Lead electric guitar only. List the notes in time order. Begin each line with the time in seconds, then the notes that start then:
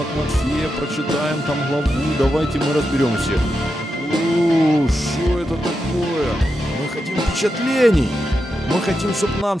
0.34 E5
0.72 F5
1.87 E5
2.62 F5
3.39 C6
6.41 C6
7.18 F5
7.93 G5
8.71 E5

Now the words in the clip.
от Матфея, прочитаем там главу, давайте мы разберем и все. У, что это такое? Мы хотим впечатлений. Мы хотим, чтобы нам